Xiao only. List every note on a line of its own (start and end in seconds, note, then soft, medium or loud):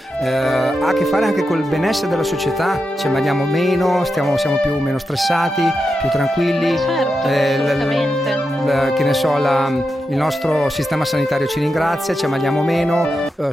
0.11 0.44 E5 medium
0.43 0.51 D5 medium
0.49 0.58 C5 medium
0.56 0.75 D5 medium
0.74 1.39 C5 loud
1.38 1.68 A4 medium
1.69 2.00 G4 medium
2.01 2.67 G4 medium
2.65 2.98 A4 medium
2.96 3.88 G4 medium
3.86 3.93 D5 medium
3.92 4.23 C5 medium
4.23 4.86 D5 loud
5.14 5.38 G5 medium
5.41 5.49 A5 medium
5.48 5.72 G5 loud
5.72 5.78 G5 medium
5.77 6.35 E5 loud
6.35 6.64 D5 medium
6.35 6.40 E5 medium
6.64 6.71 D5 medium
6.69 7.00 C5 loud
6.99 7.31 E5 medium
7.31 7.62 D5 medium
7.62 7.96 D5 medium
7.94 8.27 C5 medium
8.26 8.56 D5 medium
8.56 9.17 C5 medium
9.19 9.86 C5 medium
10.12 10.48 E5 medium
10.12 10.18 G5 medium
10.47 10.58 D5 medium
10.57 10.63 C5 medium
10.62 10.75 D5 medium
10.75 11.47 C5 medium
10.75 10.80 D5 medium
11.45 11.79 A4 medium
11.77 12.09 G4 medium
12.09 12.72 G4 medium
12.71 12.82 E5 medium
12.81 12.86 D5 medium
12.81 13.04 E5 medium
13.02 13.13 D5 medium
13.11 13.18 E5 medium
13.16 13.29 D5 loud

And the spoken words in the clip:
eh, ha a che fare anche col benessere della società. Ci ammaliamo meno, stiamo, siamo più meno stressati, più tranquilli. Beh, certo, Eh, l- assolutamente. l- che ne so, la- il nostro sistema sanitario ci ringrazia, ci ammaliamo meno, eh,